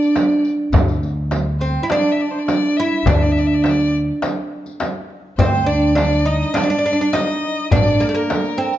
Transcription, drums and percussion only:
0.02 riq
0.16 riq, darbuka tek, frame drum
0.45 riq
0.73 riq, darbuka dum, frame drum
0.88 riq, darbuka ka
1.03 riq
1.31 riq, darbuka tek, frame drum
1.61 riq
1.90 riq, darbuka tek, frame drum
2.48 riq, darbuka tek, frame drum
2.78 riq
3.06 riq, darbuka dum, frame drum
3.35 riq, darbuka ka
3.64 riq, darbuka tek, frame drum
3.79 riq
4.08 darbuka ka
4.22 riq, darbuka tek, frame drum
4.66 riq, darbuka ka
4.80 riq, darbuka tek, frame drum
4.95 darbuka ka
5.10 darbuka ka
5.39 riq, darbuka dum, frame drum
5.55 riq
5.68 riq, darbuka ka
5.96 riq, darbuka tek, frame drum
6.13 riq
6.42 riq
6.55 riq, darbuka tek, frame drum
6.99 darbuka ka
7.13 riq, darbuka tek, frame drum
7.28 riq, darbuka ka
7.42 darbuka ka
7.71 riq, darbuka dum, frame drum
7.86 riq
8.02 riq
8.30 riq, darbuka tek, frame drum
8.45 riq
8.59 darbuka ka
8.73 riq

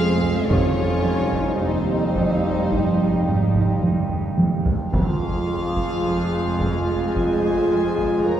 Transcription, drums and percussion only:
0.22 taiko low
0.50 taiko
1.33 taiko
2.16 taiko
2.72 taiko
3.55 taiko
3.82 taiko high
4.10 taiko low-mid
4.38 taiko high
4.66 taiko low
4.94 taiko
5.77 taiko
6.61 taiko
7.16 taiko
7.99 taiko

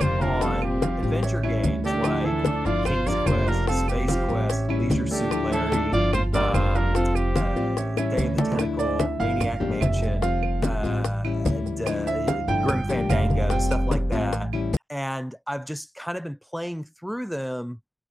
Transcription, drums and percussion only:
0.00 high bongo, low bongo, high conga, claves, maracas
0.21 high bongo, high conga, maracas
0.41 high bongo, high conga, maracas
0.62 high bongo, high conga, claves
0.82 high bongo, high conga, maracas
1.03 high bongo, high conga, maracas
1.23 high bongo, high conga, maracas
1.43 high conga, claves
1.64 high bongo, low bongo, high conga, maracas
1.84 high bongo, high conga, maracas
2.04 high bongo, high conga, claves, maracas
2.24 high bongo, high conga
2.45 high bongo, high conga, maracas
2.65 high bongo, high conga, maracas
2.85 high bongo, high conga, low conga, claves, maracas
3.07 high conga, low conga, maracas
3.26 high bongo, low bongo, high conga, claves, maracas
3.47 high bongo, maracas
3.67 high bongo, high conga, maracas
3.88 high bongo, high conga, claves, maracas
4.08 high bongo, high conga, maracas
4.29 high bongo, high conga, maracas
4.49 high bongo, high conga, maracas
4.70 high conga, claves
4.90 high bongo, low bongo, high conga, maracas
5.11 high bongo, high conga, maracas
5.31 high bongo, high conga, claves, maracas
5.52 high bongo, high conga, maracas
5.72 high bongo, high conga, maracas
5.93 high bongo, high conga, maracas
6.13 high bongo, high conga, low conga, claves, maracas
6.34 high conga, low conga, maracas
6.54 high bongo, low bongo, high conga, claves, maracas
6.74 high bongo, maracas
6.95 high bongo, high conga, maracas
7.15 high bongo, high conga, claves, maracas
7.36 high bongo, high conga, maracas
7.56 high bongo, high conga, maracas
7.77 high bongo, high conga, maracas
7.97 high bongo, high conga, claves, maracas
8.17 high bongo, high conga, maracas
8.38 low bongo, high conga, maracas
8.52 low conga
8.59 high bongo, high conga, claves, maracas
8.79 high bongo, high conga, maracas
9.00 high bongo, high conga, maracas
9.20 high bongo, high conga, maracas
9.40 high bongo, high conga, low conga, claves, maracas
9.61 high conga, low conga
9.81 high bongo, low bongo, high conga, claves, maracas
10.02 high bongo, maracas
10.22 high bongo, high conga, maracas
10.43 high bongo, high conga, claves
10.62 high bongo, high conga, maracas
10.84 high bongo, high conga, maracas
11.04 high bongo, high conga, maracas
11.25 high conga, claves
11.45 high bongo, low bongo, high conga, maracas
11.66 high bongo, high conga, maracas
11.86 high bongo, high conga, claves, maracas
12.07 high bongo, high conga, maracas
12.28 high bongo, high conga, maracas
12.48 high bongo, high conga, maracas
12.69 high bongo, high conga, low conga, claves, maracas
12.89 high conga, maracas
13.10 high bongo, low bongo, high conga, claves, maracas
13.30 high bongo, high conga, maracas
13.50 high bongo, high conga, maracas
13.71 high bongo, high conga, claves, maracas
13.91 high bongo, high conga, maracas
14.12 high bongo, high conga, maracas
14.32 high bongo, high conga, maracas
14.53 high conga, claves
14.73 high bongo, low bongo, high conga, maracas

